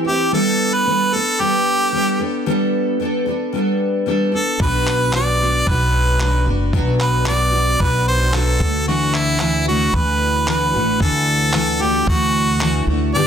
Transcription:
0.05 steel-string acoustic guitar C4 E4 G4, harmonica G4
0.32 steel-string acoustic guitar G3 B3 D4 A4, harmonica A4
0.74 harmonica B4
0.86 steel-string acoustic guitar G3 B3 D4 A4
1.12 steel-string acoustic guitar B3 D4 A4, harmonica A4
1.39 steel-string acoustic guitar G3 B3 D4 A4, harmonica G4
1.92 steel-string acoustic guitar G3 B3 D4 A4
2.19 steel-string acoustic guitar B3 D4 A4
2.46 steel-string acoustic guitar G3 B3 D4 A4
3.00 steel-string acoustic guitar G3 B3 D4 A4
3.26 steel-string acoustic guitar B3 D4 A4
3.53 steel-string acoustic guitar G3 B3 D4 A4
4.06 steel-string acoustic guitar G3 B3 D4 A4
4.32 steel-string acoustic guitar B3 D4 A4, harmonica A4
4.59 upright bass B1, steel-string acoustic guitar B2 F#3 B3 D4 F#4, harmonica B4, kick
4.87 clap
5.13 steel-string acoustic guitar F#3 B3 D4 F#4, harmonica D5, clap
5.40 steel-string acoustic guitar B3 D4 F#4
5.66 upright bass B1, steel-string acoustic guitar F#3 B3 D4 F#4, harmonica B4, kick
6.20 steel-string acoustic guitar F#3 B3 D4 F#4, clap
6.46 upright bass F#1, steel-string acoustic guitar B3 D4 F#4
6.73 upright bass B1, steel-string acoustic guitar B2 F#3 B3 D4 F#4, kick
7.00 harmonica B4, clap
7.26 steel-string acoustic guitar F#3 B3 D4 F#4, harmonica D5, clap
7.53 steel-string acoustic guitar B3 D4 F#4
7.79 upright bass B1, steel-string acoustic guitar F#3 B3 D4 F#4, harmonica B4, kick
8.08 harmonica C5
8.32 steel-string acoustic guitar F#3 B3 D4 F#4, harmonica A4, clap
8.60 upright bass D2, steel-string acoustic guitar A3 D4 F#4, kick
8.87 steel-string acoustic guitar D3 E3 A3 D4 F#4, harmonica F#4
9.14 harmonica E4, clap
9.39 steel-string acoustic guitar E3 A3 D4 F#4, clap
9.65 steel-string acoustic guitar A3 D4 F#4, harmonica F#4
9.92 upright bass D2, steel-string acoustic guitar E3 A3 D4 F#4, harmonica B4, kick
10.46 steel-string acoustic guitar E3 A3 D4 F#4, harmonica B4, clap
10.74 upright bass A1, steel-string acoustic guitar A3 D4 F#4
11.00 upright bass D2, steel-string acoustic guitar D3 E3 A3 D4 F#4, harmonica A4, kick
11.53 steel-string acoustic guitar E3 A3 D4 F#4, clap
11.80 steel-string acoustic guitar A3 D4 F#4, harmonica G4
12.07 upright bass D2, steel-string acoustic guitar E3 A3 D4 F#4, harmonica F#4, kick
12.60 steel-string acoustic guitar E3 A3 D4 F#4, clap
12.86 upright bass D2, steel-string acoustic guitar A3 D4 F#4
13.14 steel-string acoustic guitar G2 D3 G3 B3 D4 G4, harmonica D5

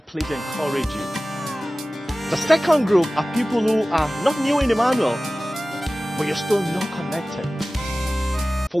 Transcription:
0.21 steel-string acoustic guitar C3 D#3 G3 C4 D4 G4, harmonica C5, kick, closed hi-hat
0.52 steel-string acoustic guitar G3 C4 D4 G4, closed hi-hat
0.67 steel-string acoustic guitar G3 C4 D4 G4
0.84 harmonica D5, kick, closed hi-hat
0.99 steel-string acoustic guitar G3 C4 D4 G4
1.14 steel-string acoustic guitar C3 D#3 G3 C4 D4 G4, harmonica D5, cross-stick, closed hi-hat
1.46 steel-string acoustic guitar G3 C4 D4 G4, closed hi-hat
1.61 steel-string acoustic guitar G3 C4 D4 G4
1.79 closed hi-hat
1.93 steel-string acoustic guitar G3 C4 D4 G4
2.09 steel-string acoustic guitar G2 D3 G3 A#3 D4 G4, harmonica A#4, kick, closed hi-hat
2.39 steel-string acoustic guitar G3 A#3 D4 G4, closed hi-hat
2.55 steel-string acoustic guitar G3 A#3 D4 G4
2.72 closed hi-hat
2.87 steel-string acoustic guitar G3 A#3 D4 G4
3.02 steel-string acoustic guitar G2 D3 G3 A#3 D4 G4, cross-stick, closed hi-hat
3.06 clean electric guitar G2
3.34 steel-string acoustic guitar G3 A#3 D4 G4, closed hi-hat
3.50 steel-string acoustic guitar G3 A#3 D4 G4
3.68 closed hi-hat
3.81 steel-string acoustic guitar G3 A#3 D4 G4
3.98 steel-string acoustic guitar C3 D#3 G3 C4 D4 G4, harmonica C5, kick, closed hi-hat
4.28 steel-string acoustic guitar G3 C4 D4 G4, closed hi-hat
4.44 steel-string acoustic guitar G3 C4 D4 G4
4.61 harmonica D5, kick, closed hi-hat
4.76 steel-string acoustic guitar G3 C4 D4 G4
4.91 steel-string acoustic guitar C3 D#3 G3 C4 G4, clean electric guitar D4, harmonica D#5, cross-stick, closed hi-hat
5.23 steel-string acoustic guitar G3 C4 D4 G4, closed hi-hat
5.38 steel-string acoustic guitar G3 C4 D4 G4, harmonica D#5
5.54 harmonica F5, closed hi-hat
5.71 steel-string acoustic guitar G3 C4 D4 G4
5.80 harmonica F5 G5
5.86 steel-string acoustic guitar G2 D3 G3 A#3 D4 G4, kick, closed hi-hat
6.18 steel-string acoustic guitar G3 A#3 D4 G4, closed hi-hat
6.34 steel-string acoustic guitar G3 A#3 D4 G4
6.50 closed hi-hat
6.65 steel-string acoustic guitar G3 A#3 D4 G4
6.81 steel-string acoustic guitar G2 D3 G3 A#3 D4 G4, cross-stick, closed hi-hat
7.12 steel-string acoustic guitar G3 A#3 D4 G4, closed hi-hat
7.27 steel-string acoustic guitar G3 A#3 D4 G4
7.44 high tom
7.59 steel-string acoustic guitar G3 A#3 D4 G4, snare
7.74 upright bass C2, steel-string acoustic guitar C3 D#3 G3 C4 D4 G4, harmonica C5, kick, crash
8.06 steel-string acoustic guitar G3 C4 D4 G4, closed hi-hat
8.37 steel-string acoustic guitar G3 C4 G4, clean electric guitar D4, harmonica D#5, closed hi-hat

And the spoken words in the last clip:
please encourage you? The second group are people who are not new in Emmanuel, but you're still not connected. For